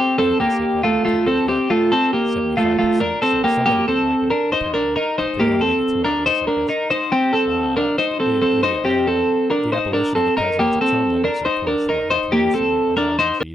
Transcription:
Already playing: C4 G4
0.18 C4 A4
0.40 A#3 G4
0.83 A3 F4
1.05 A3 F4
1.27 C4 A4
1.48 C4 G4
1.70 A3 F4
1.92 C4 A4
2.13 A#3 G4
2.57 A3 F4
2.79 A3 F4
3.00 D4 A#4
3.22 C4 A4
3.44 A#3 G4
3.66 A#3 G4
3.88 C4 A4
4.30 D4 A#4
4.52 D#4 C5
4.74 D4 A#4
4.96 D#4 A#4
5.18 D#4 C5
5.40 A#3 G4
5.61 C4 A4
6.04 D4 A#4
6.26 D#4 C5
6.47 D4 A#4
6.69 D#4 A#4
6.90 D#4 C5
7.12 C4 G4
7.33 C4 A4
7.77 D4 A#4
7.98 D#4 C5
8.20 C4 A4
8.42 C4 A4
8.63 D#4 C5
8.85 C4 G4
9.07 C4 A4
9.50 D4 A#4
9.72 D#4 C5
9.93 D4 A#4
10.15 C4 A4
10.37 D#4 A#4
10.59 A#3 G4
10.81 C4 A4
11.24 D4 A#4
11.45 D#4 C5
11.67 D4 A#4
11.89 D#4 A#4
12.10 D#4 C5
12.32 A#3 G4
12.54 C4 A4
12.97 D4 A#4
13.19 D#4 C5

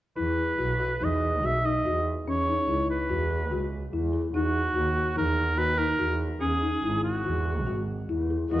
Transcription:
0.17 E2 E4 B4
0.59 B1 F#4
0.80 F#4
1.01 E2 D#4 D#5
1.43 B1 F#4 E5
1.64 D#4 D#5
1.85 E2 F#4
2.28 E2 C#4 C#5
2.48 D#4
2.69 C#2 E4
2.90 B4
3.10 E2 F#4
3.31 G#4
3.51 C#2 F#4
3.93 E2 E4
4.13 G#4
4.34 E2 D#4 F#4
4.75 D#2 F#4
4.96 F#4
5.16 E2 D#4 A#4
5.57 D#2 F#4 B4
5.78 D#4 A#4
5.99 E2 F#4
6.41 E2 C#4 G#4
6.62 D#4
6.83 G#1 E4
7.04 F#4
7.25 E2 F#4
7.46 G#4
7.67 G#1 F#4
8.09 E2 E4
8.30 G#4
8.52 E2 E3 G#3 A#3 E4 F#4 D#5

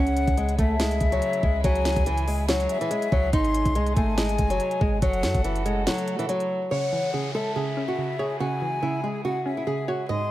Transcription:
Already playing: C#2 C#3 G#3 C#4 E4 G#4 F#5
0.07 closed hi-hat
0.17 closed hi-hat
0.28 C#2, kick, closed hi-hat
0.37 G#3, closed hi-hat
0.49 closed hi-hat
0.59 C#2 A3 E5, kick, closed hi-hat
0.80 G#3, snare, closed hi-hat
0.91 closed hi-hat
1.00 C#2, kick, closed hi-hat
1.12 F#3, closed hi-hat
1.22 closed hi-hat
1.33 closed hi-hat
1.43 C#2 G#3, kick
1.64 C#2 F#3 G#5, kick, closed hi-hat
1.75 closed hi-hat
1.85 snare, closed hi-hat
1.96 C#2, kick, closed hi-hat
2.06 E3, closed hi-hat
2.18 closed hi-hat
2.28 G#3, open hi-hat
2.49 F#3 F#5, snare, closed hi-hat
2.60 closed hi-hat
2.69 E5, closed hi-hat
2.81 E3, closed hi-hat
2.91 G#3, closed hi-hat
3.02 closed hi-hat
3.12 C#2 F#3, kick
3.33 G#1 C3 D#4 C6, kick, closed hi-hat
3.45 closed hi-hat
3.54 closed hi-hat
3.65 C2, kick, closed hi-hat
3.75 G#3, closed hi-hat
3.87 closed hi-hat
3.96 G#1 A3 G#5, kick, closed hi-hat
4.18 G#3, snare, closed hi-hat
4.29 closed hi-hat
4.38 F#1, kick, closed hi-hat
4.50 F#3, closed hi-hat
4.60 closed hi-hat
4.71 closed hi-hat
4.81 G#1 G#3, kick
5.02 F#1 C#3 F#3 A3 F#4 A4 F#5, kick, closed hi-hat
5.13 closed hi-hat
5.23 F#2, snare, closed hi-hat
5.34 F#1, kick, closed hi-hat
5.44 E3, closed hi-hat
5.56 closed hi-hat
5.65 G#3, closed hi-hat
5.87 F#3, snare, closed hi-hat
5.98 closed hi-hat
6.08 closed hi-hat
6.19 E3, closed hi-hat
6.29 F#3, closed hi-hat
6.40 closed hi-hat
6.71 C#3 G#3 E4 G#4 C#5 F#5, downlifter
6.92 E3
7.13 C#3 G#4
7.35 G#3 A4 E5
7.56 C#3 G#4
7.77 C#4
7.88 F#4
7.98 C#3
8.19 G#4 C#5
8.40 C#3 F#4 G#5
8.62 E3
8.82 C#3 E4
9.04 G#3 G#4
9.25 C#3 F#4 F#5
9.46 C#4 E5
9.57 E4
9.67 C#3 G#4
9.88 F#4 C#5
10.09 G#2 C3 D#4 D#5 C6

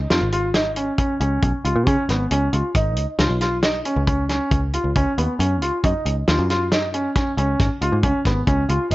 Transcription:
0.10 F2 F4, snare, closed hi-hat
0.21 G#1
0.32 F4, closed hi-hat
0.54 D#4, snare, closed hi-hat
0.76 C#4, closed hi-hat
0.98 C#4, kick, closed hi-hat
1.21 C#2 C#4, closed hi-hat
1.42 B1, kick, closed hi-hat
1.65 C#2 F4, closed hi-hat
1.75 A#2
1.87 C#3 C#4, kick, closed hi-hat
2.09 G#1 B3, snare, closed hi-hat
2.31 C#2 C#4, closed hi-hat
2.53 C#2 F4, closed hi-hat
2.75 G#1 D#4, kick, closed hi-hat
2.97 C#2, closed hi-hat
3.19 C#2 F4, snare, closed hi-hat
3.30 B1
3.41 F4, snare, closed hi-hat
3.63 D#4, snare, closed hi-hat
3.85 C#4, closed hi-hat
3.96 C#2
4.07 C#4, kick, closed hi-hat
4.29 C#4, snare, closed hi-hat
4.51 C#2, kick, closed hi-hat
4.73 F4, closed hi-hat
4.84 C#2
4.96 C#2 C#4, kick, closed hi-hat
5.18 D#2 B3, closed hi-hat
5.39 F#2 C#4, closed hi-hat
5.61 C#2 F4, closed hi-hat
5.84 F#2 D#4, kick, closed hi-hat
6.05 C#2, closed hi-hat
6.28 D#2 F4, snare, closed hi-hat
6.39 F#2
6.50 F4, snare, closed hi-hat
6.72 D#4, snare, closed hi-hat
6.94 C#4, closed hi-hat
7.16 C#4, kick, snare, closed hi-hat
7.37 C#2 C#4, closed hi-hat
7.59 G#1, kick, snare, closed hi-hat
7.81 C#2 F4, closed hi-hat
7.92 G#2
8.03 C#2 C#4, kick, closed hi-hat
8.25 G#1 B3, kick, snare, closed hi-hat
8.47 C#2 C#4, kick, closed hi-hat
8.69 C#2 F4, closed hi-hat
8.91 G#1 D#4, closed hi-hat

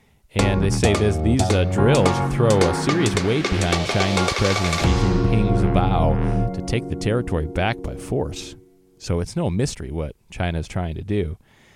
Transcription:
0.39 D#1 C#3 F#3 C#4 F4 F#4 A#4, kick, snare, closed hi-hat, riser
0.56 G#1
0.67 D#1
0.84 D#2, closed hi-hat
0.95 kick, snare, closed hi-hat
1.39 F#2, closed hi-hat
1.50 kick, snare, closed hi-hat
1.78 F#1 C#4 F4 F#4 A#4
1.95 closed hi-hat
2.06 C#4 F4 F#4 A#4, kick, snare, closed hi-hat
2.50 cross-stick, closed hi-hat
2.61 G#1 C#4 F4 F#4 A#4, kick, snare, closed hi-hat
2.89 D#1, snare
3.06 closed hi-hat
3.17 kick, snare, closed hi-hat
3.45 snare
3.61 closed hi-hat
3.72 D#2, kick, snare, closed hi-hat
3.89 D#2, snare
4.00 snare
4.17 C#4 F4 F#4 A#4, snare, closed hi-hat
4.28 C#2, kick, snare, closed hi-hat
4.36 snare
4.45 snare
4.50 snare
4.56 D#2, snare
4.64 snare
4.73 snare, closed hi-hat
4.78 snare
4.83 D#1 C#3 F#3 C#4 F4 F#4 A#4 F5, kick, crash, impact

